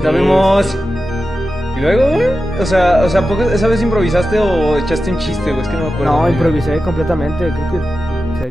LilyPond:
<<
  \new Staff \with { instrumentName = "Pipe organ" } { \time 4/4 \key ees \major \tempo 4 = 114 g''16 bes'16 g'16 ees''16 bes'16 g'16 bes,16 ees''16 g''16 bes'16 g'16 ees''16 bes'16 g'16 bes,16 ees''16 | aes''16 bes'16 aes'16 d''16 bes'16 aes'16 bes,16 d''16 aes''16 bes'16 aes'16 d''16 bes'16 aes'16 bes,16 d''16 | g''16 bes'16 g'16 ees''16 bes'16 g'16 bes,16 ees''16 aes''16 c''16 aes'16 f''16 aes''16 c''16 aes'16 d''16 | g''16 bes'16 g'16 ees''16 bes'16 g'16 bes,16 ees''16 g''16 bes'16 g'16 ees''16 bes'16 g'16 bes,16 ees''16 | }
  \new Staff \with { instrumentName = "Pipe organ" } { \clef bass \time 4/4 \key ees \major << { ees,2 bes,16 r4. r16 | ees,2 ees,2 | ees,2 aes,4 bes,4 | ees,2 bes,16 r4. r16 | } \\ { ees,,1 | ees,,2 ees,,2 | ees,,2 aes,,4 bes,,4 | ees,,1 | } >> }
>>